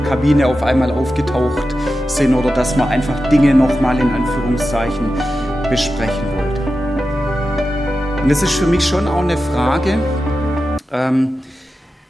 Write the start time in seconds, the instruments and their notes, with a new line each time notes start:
Already playing: analog synth bass D2, analog synth pad D3 A3 C4 F#5, grand piano D4 A4
0.06 felt piano A4, grand piano C5
0.36 grand piano C5
0.67 grand piano C5
0.97 grand piano A4
1.27 grand piano F#4
1.56 analog synth bass E1, analog synth pad B2 G3 E4, grand piano D4, felt piano B4
1.87 grand piano G4, felt piano C5
2.17 grand piano D4, felt piano D5
2.47 grand piano B4, felt piano E5
2.78 grand piano B4, felt piano F#5
3.08 grand piano D4
3.24 felt piano E5
3.37 grand piano D4
3.68 grand piano G4, felt piano D5
3.98 grand piano D4, felt piano B4
4.27 grand piano B4
4.58 grand piano B4, felt piano D5
4.87 grand piano D4
5.18 grand piano D4, felt piano F#5
5.48 grand piano G4
5.64 felt piano E5
5.78 grand piano D4
6.07 grand piano B4, felt piano D5
6.37 analog synth bass G1, analog synth pad D3 F#5, felt piano G4, grand piano B4
6.67 grand piano D4
6.97 grand piano D4, felt piano B4
7.27 grand piano G4
7.56 grand piano D4, felt piano D5
7.87 grand piano B4
8.17 grand piano B4, felt piano B4
8.46 grand piano D4, felt piano F#4
8.76 analog synth bass D2, analog synth pad A3 C4 F#4, grand piano D4
9.07 grand piano A4
9.36 grand piano D4
9.66 grand piano C5
9.97 grand piano C5
10.26 grand piano D4
10.57 grand piano D4